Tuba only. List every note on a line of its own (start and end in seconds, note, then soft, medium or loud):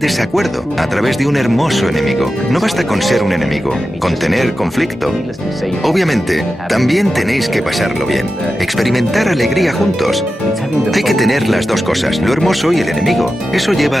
0.02 0.29 G1 medium
0.35 0.64 G1 medium
0.68 0.97 G#1 medium
1.03 1.31 B1 medium
1.36 1.90 C2 medium
2.04 2.32 C2 medium
2.37 2.65 A#1 medium
2.70 3.24 G#1 medium
3.37 3.66 G#1 medium
3.71 3.99 G1 medium
4.04 4.31 F1 medium
4.37 4.66 C2 medium
4.71 5.00 A#1 medium
5.04 5.33 G#1 medium
5.38 5.71 G1 medium
6.04 6.58 D2 medium
6.71 7.04 G2 medium
7.05 7.38 F2 medium
7.38 7.71 D2 medium
7.72 8.04 A#1 medium
8.05 8.38 G1 medium
8.39 8.72 A1 medium
8.72 9.05 C2 medium
9.06 9.39 D#2 medium
9.40 9.72 E2 medium
9.73 10.05 F#2 medium
10.06 10.25 G2 medium
10.28 10.34 G2 soft
10.40 10.72 A2 medium
10.74 11.05 D3 medium
11.06 11.38 C3 medium
11.39 11.71 A2 medium
11.72 12.04 F#2 medium
12.04 12.38 D#2 medium
12.38 12.71 C2 medium
12.71 13.05 D2 medium
13.06 13.39 A#1 medium
13.39 13.72 C2 medium
13.73 13.91 A1 medium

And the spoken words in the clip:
desacuerdo, a través de un hermoso enemigo. No basta con ser un enemigo, con tener conflicto. Obviamente, también tenéis que pasarlo bien, experimentar alegría juntos. Hay que tener las dos cosas, lo hermoso y el enemigo. Eso lleva